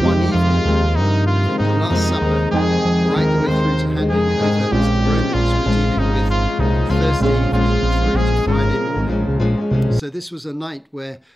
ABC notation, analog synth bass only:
X:1
M:4/4
L:1/16
Q:"Swing 16ths" 1/4=96
K:Bbdor
V:1 name="Analog synth bass" clef=bass
F,,2 F,,2 E,,2 G,,4 A,,2 F,,2 E,,2 | F,,2 F,,2 E,,2 E,,4 F,,2 A,,2 B,,,2- | B,,,2 B,,,2 B,,,2 A,,,4 C,,2 D,,2 B,,,2 | B,,,2 B,,,2 B,,,2 A,,,2 z A,,, B,,, D,, B,,, z C,, B,,, |]